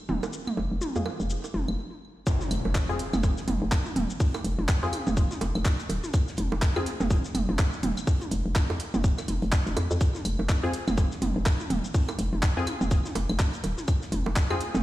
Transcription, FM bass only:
0.09 D#1
0.57 F1
0.72 F1
0.96 F2
1.20 F1
1.54 F1
1.68 F1
2.51 F1
2.65 F1
2.89 F2
3.13 F1
3.48 F1
3.62 F1
3.96 D#1
4.44 F1
4.59 F1
4.83 F2
5.07 F1
5.41 F1
5.55 F1
5.90 D#1
6.38 F1
6.52 F1
6.76 F2
7.00 F1
7.35 F1
7.49 F1
7.83 D#1
8.31 F1
8.46 F1
8.70 F2
8.94 F1
9.28 F1
9.42 F1
9.67 F1
9.77 F2
9.91 F2
10.25 F1
10.39 F1
10.63 F2
10.88 F1
11.22 F1
11.36 F1
11.70 D#1
12.19 F1
12.33 F1
12.57 F2
12.81 F1
13.15 F1
13.30 F1
13.64 D#1
14.12 F1
14.26 F1
14.50 F2
14.75 F1

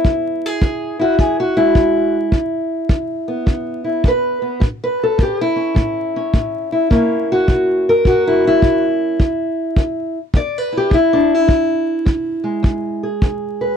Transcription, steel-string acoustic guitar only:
Already playing: G#3 B3 E4
0.06 E2
0.46 G#4
0.62 E2
0.99 E4 F#4
1.19 E2 G#4
1.40 F#4
1.57 G#3 E4
1.76 E2
2.32 E2
2.91 E2
3.28 B3
3.46 E2
3.84 E4
4.05 E2 B4
4.42 B3
4.60 A2
4.84 B4
5.03 A4
5.18 A2
5.23 G4
5.41 E4
5.56 C#4
5.75 A2
6.16 C#4
6.34 A2
6.72 E4
6.90 A#2 A#3 C#4 E4
7.32 F#4
7.48 A#2
7.89 A#4
8.05 A#2 F#4
8.27 E4
8.45 C#4 E4
8.62 A#2
9.20 E2
9.78 E2
10.34 E2 D5
10.58 B4
10.72 E4
10.77 G4
10.90 E2 E4
11.13 D4
11.34 E4
11.48 E2
12.05 E2
12.44 G#3
12.63 E2
13.03 G#4
13.24 E2
13.61 B4

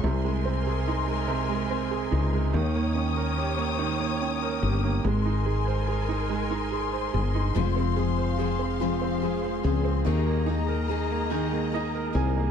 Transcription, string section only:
0.03 A#4 G#5 C6
2.54 C#5 G5 D#6
5.04 A#4 G#5 C6
7.56 G#4 F5
10.07 D#5 A#5

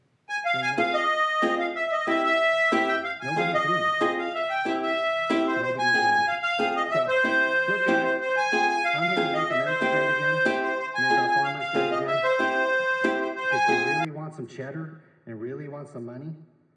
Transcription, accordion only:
0.29 G#5
0.45 F5
0.62 G#5
0.79 F5
0.94 D#5
1.59 F5
1.76 E5
1.87 E5
1.91 D#5
2.07 E5
2.24 E5
2.88 G5
3.04 F5
3.21 G#5
3.37 F5
3.54 D#5
4.18 F5
4.34 E5
4.50 G5
4.66 E5
4.83 E5
5.47 C5
5.62 C5
5.79 G#5
6.11 G#5
6.27 F5
6.43 F5
6.75 D#5
6.91 E5
7.08 C5
8.04 C5
8.20 C5
8.37 G#5
8.69 G#5
8.85 F5
9.00 F5
9.34 D#5
9.50 E5
9.66 C5
10.63 C5
10.79 C5
10.95 G#5
11.27 G#5
11.44 F5
11.59 F5
11.91 D#5
12.07 E5
12.24 C5
13.20 C5
13.36 C5
13.51 G#5
13.85 G#5
14.00 F5

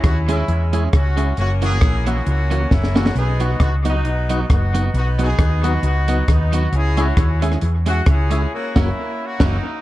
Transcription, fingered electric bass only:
0.04 D#2
0.48 E2
0.93 C#2
1.38 F#1
1.82 A#1
2.27 C#2
2.71 F#1
3.15 B1
3.60 C#2
4.04 B1
4.50 F#1
4.94 B1
5.39 D#2
5.83 C#2
6.28 D#2
6.72 C#2
7.17 D#2
7.62 E2
8.07 C#2
8.76 F#1
9.40 F#1

